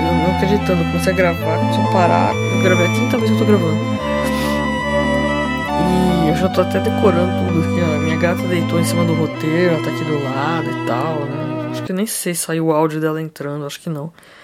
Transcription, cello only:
0.00 1.40 E2 medium
1.40 2.21 A2 medium
2.32 3.09 A2 medium
3.18 3.92 A2 medium
4.00 4.74 D2 medium
4.82 5.57 D2 medium
5.67 6.42 D2 medium
6.53 8.41 G2 medium
8.39 9.35 A2 medium
9.36 11.87 B2 medium

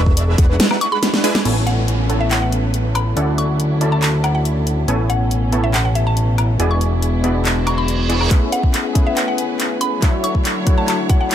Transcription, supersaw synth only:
0.00 0.36 G#3 loud
0.00 0.36 D4 medium
0.00 0.36 E4 medium
0.00 0.36 B4 medium
0.00 0.36 E5 loud
0.38 1.22 G#3 medium
0.38 1.22 E4 medium
0.38 1.22 F#5 medium
1.24 1.43 G#3 medium
1.24 1.43 D4 medium
1.24 1.43 E4 medium
1.24 1.43 B4 medium
1.24 1.43 G#5 medium
1.45 2.07 B3 medium
1.45 2.07 E4 medium
1.45 2.07 A4 medium
1.45 2.07 C#5 medium
1.45 2.07 G#5 loud
2.10 3.14 B3 medium
2.10 3.14 E4 medium
2.10 3.14 A4 medium
2.10 3.14 C#5 medium
2.10 3.14 A5 medium
3.17 3.79 C#4 medium
3.17 3.78 E4 medium
3.17 3.78 A4 medium
3.17 3.79 D5 medium
3.17 3.78 F#5 loud
3.81 4.86 C#4 medium
3.81 4.86 E4 medium
3.81 4.86 A4 medium
3.81 4.86 D5 medium
3.81 4.86 A5 medium
4.88 5.50 B3 medium
4.88 5.50 E4 medium
4.88 5.50 A4 medium
4.88 5.50 C#5 medium
4.88 5.50 G#5 loud
5.52 6.57 B3 medium
5.52 6.57 E4 medium
5.52 6.57 A4 medium
5.52 6.57 C#5 medium
5.52 6.57 A5 medium
6.60 7.21 B3 medium
6.60 7.21 E4 medium
6.60 7.21 G#4 medium
6.60 7.21 D5 medium
6.60 7.21 G#5 loud
7.24 8.07 B3 medium
7.24 8.07 E4 medium
7.24 8.07 G#4 medium
7.24 8.07 D5 medium
7.24 8.07 B5 medium
8.09 8.28 B3 medium
8.09 8.28 E4 medium
8.09 8.28 G#4 medium
8.09 8.28 D5 medium
8.09 8.28 C#6 medium
8.31 8.93 A3 medium
8.31 8.93 C#4 medium
8.31 8.93 B4 medium
8.95 10.00 A3 medium
8.95 10.00 C#4 medium
8.95 10.00 G#4 medium
8.95 10.00 B4 medium
8.95 10.00 F#5 medium
10.02 10.64 A3 medium
10.02 10.64 D4 medium
10.02 10.64 F#4 medium
10.02 10.64 C#5 medium
10.02 10.64 E5 loud
10.67 11.34 A3 medium
10.67 11.34 D4 medium
10.67 11.34 F#4 medium
10.67 11.34 C#5 medium
10.67 11.34 F#5 medium

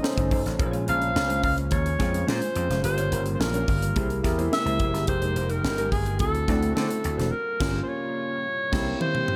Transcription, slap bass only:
0.18 0.29 G1 medium
0.31 0.43 G1 medium
0.46 0.57 A1 medium
0.59 0.83 A#1 loud
0.88 1.11 A#1 loud
1.16 1.39 C#2 medium
1.44 1.71 C#2 medium
1.71 1.95 D#2 medium
2.00 2.23 F2 loud
2.28 2.40 A#2 loud
2.56 2.67 F2 medium
2.70 2.81 F1 medium
2.84 3.07 G1 medium
3.12 3.35 G1 loud
3.40 3.63 A#1 medium
3.68 3.91 G1 medium
3.96 4.19 C2 medium
4.25 4.47 E2 medium
4.66 4.77 C#2 medium
4.80 4.93 F1 loud
4.93 5.05 G1 medium
5.08 5.31 F1 loud
5.36 5.59 F1 loud
5.64 5.87 G1 medium
5.92 6.22 G1 medium
6.20 6.43 D2 loud
6.48 6.72 D2 medium
6.77 6.88 D3 loud
7.05 7.16 D2 loud
7.19 7.30 E1 medium
7.61 7.80 G1 loud
8.73 8.92 C2 loud

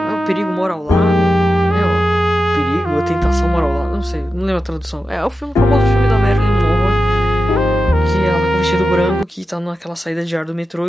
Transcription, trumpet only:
0.00 0.75 D#4 medium
0.93 1.73 G4 medium
1.71 2.87 G#4 medium
2.85 4.40 F4 medium
5.59 6.39 G4 medium
6.38 7.58 G#4 medium
7.57 7.94 C5 medium
7.93 9.11 A#4 medium
9.10 9.23 G4 medium

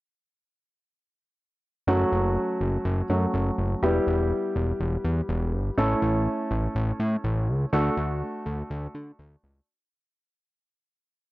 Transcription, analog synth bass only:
1.87 2.05 F#1 loud
2.12 2.37 F#1 medium
2.61 2.78 F#1 medium
2.85 3.02 F#1 loud
3.10 3.27 F#2 medium
3.34 3.51 F#1 loud
3.58 3.75 F#1 medium
3.83 4.00 E1 loud
4.07 4.33 E1 medium
4.56 4.73 E1 loud
4.80 4.97 E1 loud
5.04 5.22 E2 loud
5.29 5.55 E1 loud
5.53 5.70 G1 medium
5.78 5.95 A1 loud
6.02 6.28 A1 medium
6.51 6.68 A1 loud
6.75 6.92 A1 loud
7.00 7.17 A2 loud
7.24 7.50 A1 loud
7.48 7.66 C#2 medium
7.73 7.90 D2 loud
7.97 8.23 D2 loud
8.46 8.63 D2 medium
8.70 8.87 D2 loud
8.95 9.12 D3 medium
9.19 9.36 D2 loud
9.44 9.61 C#2 medium

